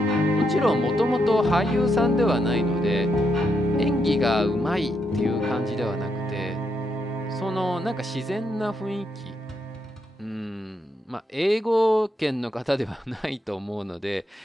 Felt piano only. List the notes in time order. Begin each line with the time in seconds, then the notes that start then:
Already playing: G#2
0.15 D#3
0.42 C4
0.67 G#3
0.93 G#4
1.19 G#3
1.45 C#2
1.73 G#3
1.99 C#4
2.28 G#3
2.54 F4
2.83 G#3
3.13 C#2
3.43 G#2
3.74 C#4
4.06 G#3
4.39 F4
4.75 G#3
5.11 G#2
5.19 G#3
5.25 C4
5.33 D#4
5.40 C5